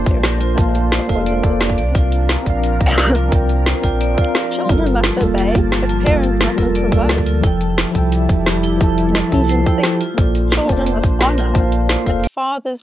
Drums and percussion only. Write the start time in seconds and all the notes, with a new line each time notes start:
0.06 kick, closed hi-hat
0.23 snare, closed hi-hat
0.41 closed hi-hat
0.58 kick, closed hi-hat
0.75 closed hi-hat
0.92 snare, closed hi-hat
1.09 kick, open hi-hat
1.26 closed hi-hat
1.43 kick, closed hi-hat
1.61 snare, closed hi-hat
1.70 kick
1.78 closed hi-hat
1.95 kick, closed hi-hat
2.12 closed hi-hat
2.29 snare, closed hi-hat
2.46 kick, closed hi-hat
2.63 closed hi-hat
2.81 kick, closed hi-hat
2.98 snare, closed hi-hat
3.15 closed hi-hat
3.32 kick, closed hi-hat
3.49 closed hi-hat
3.66 snare, closed hi-hat
3.84 kick, open hi-hat
4.01 closed hi-hat
4.18 kick, closed hi-hat
4.35 snare, closed hi-hat
4.52 closed hi-hat
4.69 kick, closed hi-hat
4.86 closed hi-hat
5.04 snare, closed hi-hat
5.21 kick, closed hi-hat
5.38 closed hi-hat
5.55 kick, closed hi-hat
5.72 snare, closed hi-hat
5.89 closed hi-hat
6.06 kick, closed hi-hat
6.23 closed hi-hat
6.41 snare, closed hi-hat
6.58 kick, open hi-hat
6.75 closed hi-hat
6.92 kick, closed hi-hat
7.09 snare, closed hi-hat
7.18 kick
7.26 closed hi-hat
7.44 kick, closed hi-hat
7.61 closed hi-hat
7.78 snare, closed hi-hat
7.95 kick, closed hi-hat
8.12 closed hi-hat
8.29 kick, closed hi-hat
8.46 snare, closed hi-hat
8.64 closed hi-hat
8.81 kick, closed hi-hat
8.98 closed hi-hat
9.15 snare, closed hi-hat
9.32 kick, open hi-hat
9.49 closed hi-hat
9.66 kick, closed hi-hat
9.83 snare, closed hi-hat
10.01 closed hi-hat
10.18 kick, closed hi-hat
10.35 closed hi-hat
10.52 snare, closed hi-hat
10.69 kick, closed hi-hat
10.86 closed hi-hat
11.04 kick, closed hi-hat
11.21 snare, closed hi-hat
11.38 closed hi-hat
11.55 kick, closed hi-hat
11.72 closed hi-hat
11.89 snare, closed hi-hat
12.06 kick, open hi-hat
12.24 closed hi-hat